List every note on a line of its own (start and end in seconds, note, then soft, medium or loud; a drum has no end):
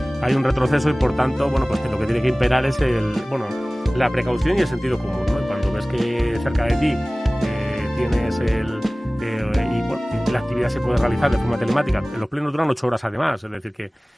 0.00 0.25 D2 medium
0.00 0.57 A#3 medium
0.00 0.58 D4 medium
0.00 0.58 E4 medium
0.00 0.59 C5 medium
0.00 0.31 D5 medium
0.00 0.98 G5 medium
0.00 0.98 G6 medium
0.14 muted clean electric guitar stroke soft
0.14 closed hi-hat medium
0.29 0.67 G4 medium
0.29 muted clean electric guitar stroke soft
0.29 snare medium
0.29 closed hi-hat medium
0.50 0.64 C2 medium
0.50 muted clean electric guitar stroke soft
0.50 kick medium
0.50 closed hi-hat soft
0.64 0.97 D#2 medium
0.64 0.98 A#3 medium
0.64 0.77 D4 medium
0.64 0.99 D4 medium
0.64 0.78 E4 medium
0.64 0.99 E4 medium
0.64 1.39 A4 loud
0.64 0.78 A#4 medium
0.64 0.99 C5 medium
0.64 closed hi-hat medium
0.85 0.95 D4 soft
0.85 0.95 E4 soft
0.85 0.95 C5 medium
0.85 closed hi-hat medium
0.99 2.04 D2 loud
0.99 2.32 A3 medium
0.99 1.16 C4 medium
0.99 2.33 D4 medium
0.99 1.16 F4 medium
0.99 2.33 F4 medium
0.99 1.17 A4 medium
0.99 2.34 C5 medium
0.99 2.41 E5 medium
0.99 2.41 E6 medium
0.99 kick loud
0.99 closed hi-hat medium
1.21 closed hi-hat soft
1.36 2.10 C5 loud
1.36 muted clean electric guitar stroke soft
1.36 closed hi-hat medium
1.56 1.66 C4 soft
1.56 1.66 F4 soft
1.56 1.65 C5 medium
1.56 kick medium
1.56 closed hi-hat soft
1.71 1.87 C4 medium
1.71 1.88 F4 medium
1.71 1.88 A4 medium
1.71 4.11 G5 medium
1.71 snare loud
1.71 closed hi-hat medium
1.92 closed hi-hat soft
2.07 2.70 C2 medium
2.07 2.81 D5 loud
2.07 muted clean electric guitar stroke soft
2.07 closed hi-hat medium
2.28 2.38 C4 soft
2.28 2.37 F4 soft
2.28 2.37 C5 medium
2.28 closed hi-hat soft
2.43 3.83 D5 medium
2.43 3.83 D6 medium
2.43 muted clean electric guitar stroke soft
2.43 kick medium
2.43 closed hi-hat medium
2.63 2.76 C4 medium
2.63 2.75 F4 medium
2.63 2.75 A4 medium
2.63 closed hi-hat soft
2.79 3.10 A1 medium
2.79 3.17 C5 medium
2.79 kick medium
2.79 closed hi-hat medium
2.99 muted clean electric guitar stroke soft
2.99 closed hi-hat soft
3.14 3.53 G4 medium
3.14 muted clean electric guitar stroke soft
3.14 snare medium
3.14 closed hi-hat medium
3.36 muted clean electric guitar stroke soft
3.49 3.83 A3 medium
3.49 3.65 C4 medium
3.49 3.83 D4 medium
3.49 3.66 F4 medium
3.49 3.83 F4 medium
3.49 3.66 A4 medium
3.49 3.86 A4 medium
3.49 3.84 C5 medium
3.49 4.17 E5 medium
3.49 closed hi-hat medium
3.71 muted clean electric guitar stroke soft
3.71 closed hi-hat medium
3.85 4.89 A#1 loud
3.85 5.17 A#3 medium
3.85 4.01 C4 medium
3.85 5.18 D4 medium
3.85 4.02 D4 medium
3.85 5.18 A4 medium
3.85 4.02 A4 medium
3.85 5.25 C5 medium
3.85 4.54 C5 medium
3.85 5.19 C5 medium
3.85 5.25 C6 loud
3.85 kick loud
3.85 closed hi-hat medium
4.06 muted clean electric guitar stroke soft
4.06 closed hi-hat soft
4.22 muted clean electric guitar stroke soft
4.22 closed hi-hat medium
4.41 4.51 C4 soft
4.41 4.51 D4 medium
4.41 4.51 A4 medium
4.41 kick medium
4.41 closed hi-hat soft
4.57 4.72 C4 medium
4.57 4.73 D4 loud
4.57 4.73 A4 medium
4.57 snare loud
4.57 closed hi-hat loud
4.77 closed hi-hat soft
4.92 5.24 A#1 medium
4.92 6.32 D5 loud
4.92 muted clean electric guitar stroke soft
4.92 closed hi-hat medium
5.13 5.23 C4 soft
5.13 5.22 D4 medium
5.13 5.22 A4 medium
5.13 closed hi-hat soft
5.27 5.46 C2 loud
5.27 6.27 A#3 medium
5.27 6.27 D4 medium
5.27 6.28 E4 medium
5.27 6.67 A#4 medium
5.27 6.28 C5 medium
5.27 6.67 A#5 loud
5.27 kick medium
5.27 closed hi-hat medium
5.48 5.60 D4 medium
5.48 5.60 E4 medium
5.48 5.60 C5 medium
5.48 muted fingered electric bass stroke soft
5.48 closed hi-hat soft
5.63 5.95 C2 medium
5.63 kick medium
5.63 snare soft
5.63 closed hi-hat medium
5.83 muted clean electric guitar stroke soft
5.83 closed hi-hat medium
5.98 muted clean electric guitar stroke soft
5.98 snare medium
5.98 closed hi-hat medium
6.19 6.33 D2 loud
6.19 6.31 D4 medium
6.19 6.31 E4 medium
6.19 6.31 A#4 medium
6.19 kick medium
6.19 closed hi-hat soft
6.33 6.66 D#2 medium
6.33 6.67 A#3 medium
6.33 6.68 D4 medium
6.33 6.68 E4 medium
6.33 6.68 A#4 medium
6.33 closed hi-hat medium
6.55 muted clean electric guitar stroke soft
6.55 kick medium
6.55 closed hi-hat medium
6.69 7.01 D2 loud
6.69 8.02 A3 medium
6.69 6.85 C4 medium
6.69 8.02 C4 medium
6.69 8.03 D4 medium
6.69 6.78 E4 medium
6.69 6.86 F4 medium
6.69 9.15 A4 loud
6.69 6.86 A4 medium
6.69 8.03 C5 medium
6.69 7.09 F5 loud
6.69 9.15 A5 loud
6.69 kick loud
6.69 crash loud
6.78 8.06 F4 medium
6.90 muted clean electric guitar stroke soft
6.90 closed hi-hat soft
7.05 7.46 E5 loud
7.05 9.44 G5 medium
7.05 muted clean electric guitar stroke soft
7.05 closed hi-hat medium
7.25 7.70 C2 medium
7.25 7.35 C4 soft
7.25 7.35 F4 soft
7.25 7.35 C5 medium
7.25 kick loud
7.25 closed hi-hat soft
7.32 9.65 C6 medium
7.40 7.56 C4 medium
7.40 7.57 F4 medium
7.40 7.57 A4 medium
7.40 snare loud
7.40 closed hi-hat loud
7.44 7.82 D5 loud
7.61 closed hi-hat soft
7.77 8.13 D2 medium
7.77 8.10 C5 medium
7.77 muted clean electric guitar stroke soft
7.77 closed hi-hat medium
7.97 8.07 C4 soft
7.97 8.07 F4 soft
7.97 8.06 C5 medium
7.97 closed hi-hat soft
8.09 8.48 E2 loud
8.09 9.44 A3 medium
8.09 9.44 C4 medium
8.09 9.45 D4 medium
8.09 8.17 G#4 medium
8.09 kick medium
8.13 9.45 F4 medium
8.13 8.50 A4 medium
8.13 9.45 C5 medium
8.13 closed hi-hat medium
8.32 8.45 C4 medium
8.32 8.44 F4 medium
8.32 8.44 A4 medium
8.32 closed hi-hat soft
8.48 8.66 D2 medium
8.48 8.74 A4 medium
8.48 muted clean electric guitar stroke soft
8.48 kick medium
8.48 snare soft
8.48 closed hi-hat medium
8.68 muted clean electric guitar stroke soft
8.68 closed hi-hat medium
8.72 9.21 C5 medium
8.82 muted fingered electric bass stroke soft
8.82 snare loud
8.82 closed hi-hat medium
9.04 9.18 C2 medium
9.04 muted clean electric guitar stroke soft
9.19 9.34 C4 medium
9.19 9.35 F4 medium
9.19 9.35 A4 medium
9.19 open hi-hat medium
9.39 9.53 B1 medium
9.39 muted clean electric guitar stroke soft
9.39 closed hi-hat medium
9.54 9.86 A#1 loud
9.54 10.87 A#3 medium
9.54 10.87 C4 medium
9.54 9.70 C4 medium
9.54 10.87 D4 medium
9.54 9.71 D4 medium
9.54 10.88 F4 medium
9.54 9.71 A4 medium
9.54 10.59 A#4 loud
9.54 10.88 A#4 medium
9.54 9.95 F5 loud
9.54 10.59 A#5 loud
9.54 kick loud
9.54 closed hi-hat medium
9.76 muted clean electric guitar stroke soft
9.90 10.30 E5 loud
9.90 muted clean electric guitar stroke soft
9.90 closed hi-hat medium
10.11 10.55 A1 medium
10.11 10.20 C4 soft
10.11 10.20 D4 soft
10.11 10.20 A4 medium
10.11 closed hi-hat soft
10.25 10.41 C4 medium
10.25 10.42 D4 medium
10.25 10.42 A4 medium
10.25 10.65 D5 loud
10.25 11.28 C6 medium
10.25 snare loud
10.25 closed hi-hat loud
10.52 11.30 E6 soft
10.62 10.93 C2 medium
10.62 10.98 C5 loud
10.62 muted clean electric guitar stroke soft
10.62 open hi-hat soft
10.82 10.92 C4 medium
10.82 10.92 D4 medium
10.82 10.92 A4 medium
10.82 closed hi-hat soft
10.95 11.28 E1 loud
10.95 11.04 F3 medium
10.95 12.23 A#3 medium
10.95 12.23 D4 medium
10.95 12.23 E4 medium
10.95 11.79 G4 medium
10.95 12.23 G4 loud
10.95 11.31 A4 medium
10.95 11.79 G5 loud
10.95 muted clean electric guitar stroke soft
10.95 kick medium
10.95 closed hi-hat medium
11.02 12.23 G3 medium
11.18 11.32 D4 medium
11.18 11.33 G4 medium
11.18 11.34 C5 medium
11.18 closed hi-hat soft
11.31 11.51 E1 loud
11.31 11.57 A4 medium
11.31 12.23 E6 medium
11.31 kick medium
11.31 closed hi-hat medium
11.53 12.05 C5 medium
11.53 muted clean electric guitar stroke soft
11.53 closed hi-hat medium
11.57 12.23 G6 medium
11.68 muted fingered electric bass stroke soft
11.68 muted clean electric guitar stroke soft
11.68 snare medium
11.68 closed hi-hat medium
11.77 12.23 A6 medium
11.89 12.02 G1 medium
11.89 11.97 A#3 medium
11.89 11.97 A#4 medium
11.89 muted clean electric guitar stroke soft
11.89 kick medium
11.89 closed hi-hat soft
11.97 12.04 C4 medium
11.97 12.04 C5 medium
12.03 12.16 D4 medium
12.03 12.15 D4 medium
12.03 12.16 G4 medium
12.03 12.16 A#4 medium
12.03 12.15 D5 medium
12.03 open hi-hat medium
12.15 12.23 E4 medium
12.15 12.23 E5 medium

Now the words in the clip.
Hay un retroceso y, por tanto, bueno, pues lo que tiene que imperar es el, bueno, la precaución y el sentido común, ¿no? Y cuando ves que cerca de ti eh, tienes el eh, y, bueno, y la actividad se puede realizar de forma telemática. Los plenos duran ocho horas además, es decir, que,